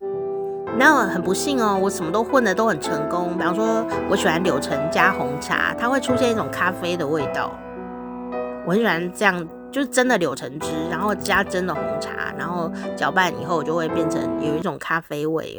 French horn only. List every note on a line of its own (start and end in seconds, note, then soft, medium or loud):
0.00 0.70 G4 medium
0.69 1.23 E4 medium
1.23 1.79 G4 medium
1.77 2.88 F#4 medium
2.87 4.74 E4 loud
5.00 5.55 B3 medium
5.53 6.09 D4 medium
6.07 7.19 C4 medium
7.20 10.01 B3 medium
11.76 12.32 A3 medium
12.31 12.84 G3 medium
12.85 13.91 B3 medium
13.89 14.62 E4 loud